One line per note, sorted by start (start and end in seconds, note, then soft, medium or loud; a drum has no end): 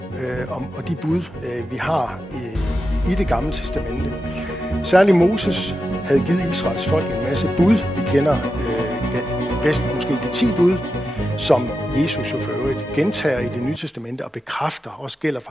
0.01 0.05 A#4 medium
0.01 0.05 C#5 medium
0.10 0.15 F#1 soft
0.10 0.15 F#2 soft
0.10 0.20 A#3 soft
0.10 0.16 F#4 soft
0.10 0.21 F#4 medium
0.10 0.16 G#4 soft
0.10 0.17 C5 soft
0.23 0.28 F#2 soft
0.23 0.28 F#4 soft
0.23 0.29 A#4 soft
0.23 0.29 C#5 soft
0.34 0.39 F#1 medium
0.34 0.40 F#2 medium
0.34 0.40 F#4 medium
0.34 0.40 A#4 soft
0.34 0.42 C#5 medium
0.47 0.52 F#2 soft
0.47 0.52 F#4 soft
0.47 0.52 G#4 soft
0.47 0.52 C5 soft
0.59 0.64 F#1 soft
0.59 0.65 F#2 soft
0.59 0.64 F#4 soft
0.59 0.64 A#4 soft
0.59 0.64 C#5 soft
0.71 0.77 F#2 soft
0.71 0.76 F#4 soft
0.71 0.77 A#4 medium
0.71 0.78 C#5 medium
0.83 0.90 F#1 soft
0.83 0.89 F#2 soft
0.83 0.93 A#3 soft
0.83 0.88 F#4 soft
0.83 0.93 F#4 soft
0.83 0.90 G#4 soft
0.83 0.90 C5 soft
0.96 1.02 F#2 soft
0.96 1.02 F#4 soft
0.96 1.01 A#4 soft
0.96 1.02 C#5 soft
1.08 1.14 F#1 soft
1.08 1.14 F#2 soft
1.08 1.13 F#4 soft
1.08 1.15 A#4 soft
1.08 1.15 C#5 soft
1.33 1.38 F#1 soft
1.33 1.38 F#2 soft
1.33 1.38 F#4 soft
1.33 1.39 A#4 soft
1.33 1.39 C#5 soft
1.44 1.49 F#2 soft
1.44 1.49 F#4 soft
1.44 1.51 A#4 soft
1.44 1.51 C#5 soft
1.56 1.63 F#1 soft
1.56 1.62 F#2 soft
1.56 1.67 A#3 soft
1.56 1.62 F#4 soft
1.56 1.67 F#4 soft
1.56 1.63 G#4 soft
1.56 1.63 C5 soft
1.69 1.75 F#2 soft
1.69 1.74 F#4 soft
1.69 1.75 A#4 soft
1.69 1.74 C#5 soft
1.81 1.87 F#1 soft
1.81 1.86 F#2 soft
1.81 1.86 F#4 soft
1.81 1.88 A#4 soft
1.81 1.88 C#5 soft
1.93 1.98 F#2 soft
1.93 1.99 F#4 soft
1.93 2.01 G#4 soft
1.93 1.99 C5 soft
2.06 2.12 F#1 soft
2.06 2.11 F#2 soft
2.06 2.11 F#4 soft
2.06 2.13 A#4 soft
2.06 2.11 C#5 soft
2.17 2.22 F#2 soft
2.17 2.23 F#4 soft
2.17 2.23 C#5 medium
2.22 2.26 A#4 medium
2.30 2.36 F#1 soft
2.30 2.35 F#2 soft
2.30 2.40 A#3 soft
2.30 2.36 F#4 soft
2.30 2.40 F#4 soft
2.30 2.38 G#4 soft
2.30 2.35 C5 soft
2.42 2.47 F#2 soft
2.42 2.49 F#4 soft
2.42 2.48 C#5 soft
2.47 2.51 A#4 soft
2.54 2.59 D#2 medium
2.54 5.40 A#2 medium
2.54 3.23 D#3 medium
2.54 5.40 F#3 medium
2.54 5.40 A#3 medium
2.54 5.40 D#4 medium
2.54 2.61 D#4 medium
2.54 5.39 F#4 medium
2.54 2.60 F#4 medium
2.54 8.26 F#4 medium
2.54 8.26 A#4 medium
2.54 6.12 D#5 medium
2.54 5.40 D#5 medium
2.54 8.26 F#5 medium
2.54 concert bass drum medium
2.54 crash medium
2.54 sub drop medium
2.67 2.72 D#2 medium
2.67 2.72 F#4 soft
2.67 2.73 A#4 soft
2.78 2.83 D#2 medium
2.78 2.84 D#2 medium
2.78 2.84 F#4 medium
2.90 2.95 D#2 medium
2.90 2.95 D#4 medium
2.90 2.96 F#4 medium
3.02 3.07 D#2 medium
3.02 3.09 F#4 medium
3.02 3.08 A#4 medium
3.13 3.18 D#2 medium
3.13 3.21 F#4 medium
3.26 3.31 D#2 medium
3.26 3.34 D#4 medium
3.26 3.32 F#4 medium
3.39 3.44 D#2 medium
3.39 3.45 F#4 medium
3.39 3.45 A#4 medium
3.49 3.55 D#2 medium
3.49 3.56 D#2 medium
3.49 3.55 F#4 medium
3.49 3.57 F#4 medium
3.63 3.68 D#2 medium
3.63 3.69 D#4 medium
3.63 3.68 F#4 medium
3.74 3.79 D#2 medium
3.74 3.80 D#2 medium
3.74 3.80 F#4 medium
3.74 3.80 A#4 medium
3.87 3.92 D#2 medium
3.87 3.92 F#4 medium
3.87 3.94 F#4 medium
3.98 4.03 D#2 medium
3.98 4.04 D#2 medium
3.98 4.04 D#4 medium
3.98 4.03 F#4 medium
4.10 4.17 D#2 medium
4.10 4.16 F#4 medium
4.10 4.15 A#4 medium
4.22 4.27 D#2 medium
4.22 4.28 D#2 medium
4.22 4.28 F#4 medium
4.35 4.40 D#2 medium
4.35 4.41 D#4 medium
4.35 4.41 F#4 medium
4.46 4.51 D#2 medium
4.46 4.52 D#2 medium
4.46 4.53 F#4 medium
4.46 4.53 A#4 medium
4.59 4.65 D#2 medium
4.59 4.64 F#4 medium
4.59 4.65 F#4 medium
4.71 4.76 D#2 loud
4.71 4.77 D#2 medium
4.71 4.77 D#4 medium
4.71 4.76 F#4 loud
4.83 4.89 D#2 medium
4.83 4.88 F#4 medium
4.83 4.90 A#4 medium
4.94 4.99 D#2 medium
4.94 5.01 D#2 medium
4.94 5.00 F#4 medium
4.94 5.02 F#4 medium
5.08 5.13 D#2 medium
5.08 5.13 D#4 loud
5.08 5.12 F#4 medium
5.19 5.24 D#2 medium
5.19 5.25 D#2 medium
5.19 5.25 F#4 medium
5.19 5.24 A#4 medium
5.31 5.37 D#2 medium
5.31 5.36 F#4 medium
5.31 5.37 F#4 medium
5.43 5.48 F#1 medium
5.43 5.49 F#2 loud
5.43 8.27 C#3 medium
5.43 8.28 F#3 loud
5.43 8.27 A#3 medium
5.43 8.30 C#4 loud
5.43 5.49 C#4 loud
5.43 5.48 F#4 loud
5.43 8.26 F#4 medium
5.43 8.27 C#5 loud
5.55 5.61 F#2 medium
5.55 5.60 F#4 medium
5.55 5.60 A#4 medium
5.67 5.72 F#1 medium
5.67 5.73 F#2 medium
5.67 5.73 F#4 medium
5.80 5.84 F#2 loud
5.80 5.85 C#4 loud
5.80 5.85 F#4 loud
5.90 5.95 F#1 medium
5.90 5.95 F#2 medium
5.90 5.98 F#4 medium
5.90 5.97 A#4 medium
6.02 6.07 F#2 medium
6.02 6.08 F#4 medium
6.02 6.10 F#4 medium
6.15 6.20 F#1 loud
6.15 6.20 F#2 loud
6.15 6.20 C#4 loud
6.15 6.21 F#4 loud
6.15 8.31 C#5 loud
6.26 6.31 F#2 medium
6.26 6.33 F#4 medium
6.26 6.31 A#4 medium
6.37 6.44 F#1 medium
6.37 6.43 F#2 medium
6.37 6.44 F#4 loud
6.37 6.46 F#4 medium
6.50 6.55 F#2 loud
6.50 6.55 C#4 loud
6.50 6.58 F#4 loud
6.62 6.68 F#1 medium
6.62 6.67 F#2 medium
6.62 6.69 F#4 medium
6.62 6.68 A#4 medium
6.74 6.79 F#2 medium
6.74 6.79 F#4 medium
6.74 6.81 F#4 medium
6.87 6.92 F#1 loud
6.87 6.92 F#2 loud
6.87 6.92 C#4 loud
6.87 6.92 F#4 loud
6.99 7.04 F#2 medium
6.99 7.04 F#4 medium
6.99 7.04 A#4 medium
7.10 7.15 F#1 medium
7.10 7.17 F#2 medium
7.10 7.15 F#4 medium
7.22 7.28 F#2 loud
7.22 7.27 C#4 loud
7.22 7.27 F#4 loud
7.33 7.40 F#1 medium
7.33 7.39 F#2 medium
7.33 7.40 F#4 medium
7.33 7.38 A#4 medium
7.46 7.51 F#2 medium
7.46 7.51 F#4 medium
7.57 7.64 F#1 loud
7.57 7.63 F#2 loud
7.57 7.62 C#4 loud
7.57 7.63 F#4 loud
7.67 7.76 F#2 medium
7.67 7.75 F#4 medium
7.67 7.73 A#4 medium
7.81 7.87 F#1 medium
7.81 7.87 F#2 medium
7.81 7.86 F#4 medium
7.94 7.99 F#2 loud
7.94 7.99 C#4 loud
7.94 8.00 F#4 loud
8.06 8.12 F#1 medium
8.06 8.12 F#2 medium
8.06 8.11 F#4 loud
8.06 8.13 A#4 medium
8.19 8.24 F#2 medium
8.19 8.23 F#4 medium
8.19 8.24 F#4 medium
8.27 8.36 B1 loud
8.27 11.02 B2 loud
8.27 8.35 B2 loud
8.27 11.02 F#3 loud
8.27 11.01 B3 loud
8.27 11.18 D4 loud
8.27 11.13 F#4 loud
8.27 8.35 F#4 loud
8.27 11.01 F#4 loud
8.27 11.18 B4 loud
8.27 11.14 D5 loud
8.27 11.00 D5 loud
8.27 11.14 F#5 loud
8.32 8.37 D4 loud
8.42 8.48 B2 medium
8.42 8.47 F#4 medium
8.42 8.48 B4 medium
8.54 8.59 B1 medium
8.54 8.59 B2 medium
8.54 8.59 F#4 medium
8.54 8.61 F#4 medium
8.65 8.71 B2 loud
8.65 8.72 D4 loud
8.65 8.70 F#4 loud
8.78 8.83 B1 medium
8.78 8.83 B2 medium
8.78 8.83 F#4 medium
8.78 8.83 B4 medium
8.89 8.94 B2 medium
8.89 8.96 F#4 medium
9.01 9.06 B1 loud
9.01 9.07 B2 loud
9.01 9.07 D4 loud
9.01 9.07 F#4 loud
9.14 9.19 B2 medium
9.14 9.20 F#4 medium
9.14 9.20 B4 medium
9.26 9.31 B1 medium
9.26 9.31 B2 medium
9.26 9.31 F#4 medium
9.26 9.32 F#4 medium
9.38 9.42 B2 loud
9.38 9.44 D4 loud
9.38 9.43 F#4 loud
9.49 9.55 B1 medium
9.49 9.54 B2 medium
9.49 9.55 F#4 medium
9.49 9.54 B4 medium
9.60 9.66 B2 medium
9.60 9.65 F#4 loud
9.60 9.67 F#4 medium
9.72 9.79 B1 loud
9.72 9.77 B2 loud
9.72 9.79 F#4 loud
9.77 9.81 D4 loud
9.84 9.89 B2 medium
9.84 9.91 F#4 medium
9.89 9.93 B4 medium
9.96 10.02 B1 medium
9.96 10.01 B2 medium
9.96 10.03 F#4 medium
10.01 10.05 F#4 medium
10.09 10.14 B2 loud
10.09 10.15 F#4 loud
10.13 10.18 D4 loud
10.20 10.26 B1 medium
10.20 10.26 B2 medium
10.20 10.27 F#4 medium
10.20 10.28 B4 medium
10.32 10.38 B2 medium
10.32 10.38 F#4 medium
10.32 10.40 F#4 medium
10.44 10.50 B1 loud
10.44 10.50 B2 loud
10.44 10.52 D4 loud
10.44 10.49 F#4 loud
10.57 10.62 B2 medium
10.57 10.62 F#4 medium
10.57 10.63 B4 medium
10.69 10.75 B1 medium
10.69 10.74 B2 medium
10.69 10.75 F#4 medium
10.82 10.87 B2 loud
10.82 10.87 D4 loud
10.82 10.87 F#4 loud
10.93 10.98 B1 medium
10.93 10.98 B2 medium
10.93 10.99 F#4 medium
10.93 10.99 B4 medium
11.05 11.10 B2 medium
11.05 11.10 F#4 medium
11.05 11.11 F#4 medium
11.15 11.23 G#1 medium
11.15 11.21 G#2 loud
11.15 13.76 D#3 medium
11.15 13.76 G#3 medium
11.15 13.76 C4 medium
11.15 13.76 D#4 loud
11.15 13.76 D#4 medium
11.15 11.24 D#4 loud
11.15 13.76 G#4 loud
11.15 11.23 G#4 medium
11.15 13.76 C5 loud
11.15 13.76 D#5 medium
11.15 13.76 D#5 loud
11.29 11.34 G#2 medium
11.29 11.35 G#4 medium
11.29 11.35 C5 medium
11.41 11.47 G#1 medium
11.41 11.47 G#2 medium
11.41 11.47 G#4 medium
11.53 11.58 G#2 medium
11.53 11.60 D#4 loud
11.53 11.60 G#4 medium
11.66 11.72 G#1 medium
11.66 11.71 G#2 medium
11.66 11.71 G#4 medium
11.66 11.72 C5 medium
11.77 11.83 G#2 medium
11.77 11.82 G#4 medium
11.77 11.84 G#4 medium
11.90 11.95 G#1 medium
11.90 11.95 G#2 medium
11.90 11.96 D#4 medium
11.90 11.96 G#4 medium
12.02 12.08 G#2 medium
12.02 12.09 G#4 medium
12.02 12.07 C5 medium
12.14 12.20 G#1 medium
12.14 12.19 G#2 medium
12.14 12.19 G#4 medium
12.14 12.21 G#4 medium
12.24 12.32 G#2 medium
12.24 12.30 D#4 medium
12.24 12.33 G#4 medium
12.37 12.44 G#1 medium
12.37 12.44 G#2 medium
12.37 12.44 G#4 medium
12.37 12.43 C5 medium
12.50 12.56 G#2 medium
12.50 12.55 G#4 medium
12.50 12.57 G#4 medium
12.62 12.69 G#1 medium
12.62 12.68 G#2 medium
12.62 12.68 D#4 medium
12.62 12.69 G#4 medium
12.75 12.81 G#2 medium
12.75 12.82 G#4 soft
12.75 12.80 C5 soft
12.87 12.95 G#1 medium
12.87 12.93 G#2 medium
12.87 12.93 G#4 medium
12.87 12.94 G#4 medium
12.99 13.05 G#2 medium
12.99 13.06 D#4 medium
12.99 13.06 G#4 medium
13.12 13.18 G#1 soft
13.12 13.17 G#2 soft
13.12 13.19 G#4 medium
13.12 13.19 C5 medium
13.25 13.30 G#2 medium
13.25 13.31 G#4 soft
13.25 13.31 G#4 medium
13.37 13.42 G#1 medium
13.37 13.42 G#2 medium
13.37 13.43 D#4 medium
13.37 13.43 G#4 medium
13.49 13.54 G#2 medium
13.49 13.55 G#4 soft
13.49 13.56 C5 soft
13.61 13.67 G#1 soft
13.61 13.67 G#2 medium
13.61 13.67 G#4 medium
13.61 13.68 G#4 medium
13.73 13.76 G#2 medium